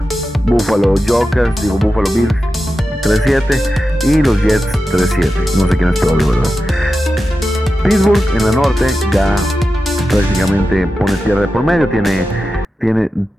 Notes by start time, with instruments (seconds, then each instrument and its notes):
Already playing: analog synth bass D2
0.10 synth pluck A4, open hi-hat
0.23 synth pluck D4
0.35 synth pluck D4, kick
0.48 synth pluck A4
0.59 synth pluck D4, open hi-hat
0.72 synth pluck D4
0.84 analog synth bass D2, synth pluck G4, kick
0.96 synth pluck A3, open hi-hat
1.08 synth pluck A3, open hi-hat
1.21 synth pluck F4
1.32 synth pluck A3, kick
1.45 synth pluck G4, high conga
1.57 synth pluck A3, open hi-hat
1.70 synth pluck A3
1.81 synth pluck A4, kick
1.94 synth pluck A3
2.06 synth pluck G4, open hi-hat
2.18 synth pluck A3
2.30 synth pluck A3, kick
2.43 synth pluck F4
2.54 synth pluck A3, open hi-hat, high conga
2.67 synth pluck A3, high conga
2.79 analog synth bass G1, synth pluck A#4, digital synth lead D5, kick, closed hi-hat
2.92 synth pluck D4
3.03 synth pluck D4, open hi-hat
3.16 synth pluck A4, closed hi-hat
3.28 synth pluck D4, kick, snare, closed hi-hat
3.40 synth pluck A#4
3.52 synth pluck D4, digital synth lead C5, open hi-hat
3.65 synth pluck D4, closed hi-hat
3.76 synth pluck C5, kick, closed hi-hat
3.89 synth pluck D4, high conga
4.01 synth pluck C5, open hi-hat
4.13 synth pluck D4, closed hi-hat
4.25 synth pluck D4, digital synth lead A#4, kick, snare, closed hi-hat
4.38 synth pluck C5
4.49 synth pluck D4, open hi-hat, low conga
4.62 synth pluck D4, closed hi-hat
4.74 analog synth bass G1, synth pluck G4, digital synth lead A4, kick, closed hi-hat
4.87 synth pluck G3, open hi-hat
4.98 synth pluck G3, open hi-hat
5.11 synth pluck F4, closed hi-hat
5.23 synth pluck G3, digital synth lead A4, kick, snare, closed hi-hat
5.35 synth pluck G4, high conga
5.47 synth pluck G3, open hi-hat
5.60 synth pluck G3, closed hi-hat
5.71 synth pluck A4, kick, closed hi-hat
5.84 synth pluck G3
5.96 synth pluck A4, open hi-hat
6.09 synth pluck G3, closed hi-hat
6.20 synth pluck G3, kick, snare, closed hi-hat
6.33 synth pluck A4, low conga
6.45 synth pluck G3, open hi-hat, high conga
6.57 synth pluck G3, closed hi-hat, high conga
6.69 analog synth bass D2, synth pluck F4, digital synth lead C5, kick, closed hi-hat
6.82 synth pluck A3
6.93 synth pluck A3, open hi-hat
7.06 synth pluck D#4, closed hi-hat
7.18 synth pluck A3, kick, snare, closed hi-hat
7.31 synth pluck F4
7.42 synth pluck A3, digital synth lead A4, open hi-hat
7.55 synth pluck A3, closed hi-hat
7.66 synth pluck G4, kick, closed hi-hat
7.79 synth pluck A3, high conga
7.91 synth pluck G4, open hi-hat
8.04 synth pluck A3, closed hi-hat
8.15 synth pluck A3, digital synth lead A4, kick, snare, closed hi-hat
8.28 synth pluck G4
8.39 synth pluck A3, open hi-hat, low conga
8.52 synth pluck A3, closed hi-hat
8.64 analog synth bass D2, digital synth lead F4, synth pluck A4, kick, closed hi-hat
8.77 synth pluck D4, snare, open hi-hat
8.88 synth pluck D4, open hi-hat
9.01 synth pluck G4, closed hi-hat
9.13 synth pluck D4, digital synth lead F4, kick, snare, closed hi-hat
9.26 synth pluck A4, high conga
9.37 synth pluck D4, open hi-hat
9.50 synth pluck D4, closed hi-hat
9.62 synth pluck F4, kick, closed hi-hat
9.75 synth pluck D4
9.86 synth pluck D4, open hi-hat
9.99 synth pluck D4, snare, closed hi-hat, high conga, low conga
10.10 synth pluck D4, kick, snare, closed hi-hat
10.23 synth pluck D4, low conga
10.35 synth pluck D4, open hi-hat, high conga
10.47 synth pluck D4, closed hi-hat, high conga
10.59 analog synth bass G1, analog synth pad F3 A#3 G4 A5, analog polysynth A#3 F4 G4 A4, synth pluck A#4, sub drop, high woodblock
10.72 synth pluck D4
10.84 synth pluck D4
10.96 synth pluck A4
11.08 synth pluck D4, snare, high woodblock
11.21 synth pluck A#4
11.32 synth pluck D4
11.45 synth pluck D4, high woodblock
11.57 synth pluck C5
11.69 synth pluck D4, high conga
11.81 synth pluck C5
11.94 synth pluck D4, high woodblock
12.06 synth pluck D4, snare
12.18 synth pluck C5
12.29 synth pluck D4, low conga, high woodblock
12.43 synth pluck D4
12.54 analog synth bass G1, synth pluck G4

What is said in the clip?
Buffalo Jokers, digo Buffalo Bills 3-7 y los Jets 3-7. No sé quién es peor de verdad. Pittsburgh en la norte ya prácticamente pone tierra de por medio, tiene, tiene